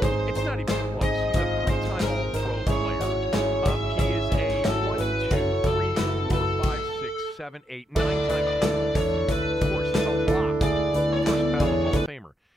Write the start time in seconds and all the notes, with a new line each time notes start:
0.02 G#1 G#2 C4 D#4 G#4 C5, kick, closed hi-hat
0.35 G#1 C4 D#4 G#4 C5, closed hi-hat
0.68 G#1 C4 D#4 G#4 C5, snare, clap, closed hi-hat
1.01 G#1 C4 D#4 G#4 D#5, kick, closed hi-hat
1.34 G#1 C4 D#4 F4 D#5, kick, closed hi-hat
1.67 G#1 C4 D#4 G#4 C5, kick, closed hi-hat
1.84 snare
2.00 G#1 C4 D#4 G#4 A#4, snare, clap, closed hi-hat
2.33 G#1 C4 D#4 A#4 C5, closed hi-hat
2.67 G#1 G#2 C#4 E4 G#4 C#5, kick, closed hi-hat
3.00 G#1 C#4 E4 F#4 C#5, closed hi-hat
3.33 G#1 C#4 E4 G#4 C#5, snare, clap, closed hi-hat
3.66 G#1 C#4 E4 G#4 E5, kick, closed hi-hat
3.98 G#1 C#4 E4 G#4 E5, kick, closed hi-hat
4.32 G#1 C#4 E4 G#4 C#5, kick, closed hi-hat
4.49 snare
4.64 G#1 C#4 E4 F#4 A4, snare, clap, closed hi-hat
4.97 G#1 C#4 E4 B4, closed hi-hat
5.31 F#1 E4 F#4 A4 C#5, kick, closed hi-hat
5.63 F#1 E4 F#4 A4, kick, closed hi-hat
5.96 F#1 E4 F#4 B4, snare, clap, closed hi-hat
6.30 F#1 E4 F#4 A4 B4, kick, closed hi-hat
6.63 kick, crash
7.95 D2 D3 A3 D4 E4 A4 D5, kick, crash
8.28 D2 D4 E4 B4, closed hi-hat
8.47 D5
8.61 D2 D4 E4 A4, snare, clap, closed hi-hat
8.95 E2 D4 E4 A4 C#5, kick, closed hi-hat
9.28 D2 D4 E4 A4 B4, kick, closed hi-hat
9.61 D2 D4 E4 A4, kick, closed hi-hat
9.94 D2 D4 E4 A4, snare, clap, closed hi-hat
10.27 D2 D4 E4 A4, kick, closed hi-hat
10.60 D2 D3 B3 D4 E4 G#4 D5, kick, closed hi-hat
10.94 D2 D4 E4 B4, closed hi-hat
11.14 D5
11.26 D2 D4 E4 A4, snare, clap, closed hi-hat
11.60 E2 D4 E4 G#4 C#5, kick, closed hi-hat
11.87 C#5
11.93 D2 D4 E4 A4 B4, kick, closed hi-hat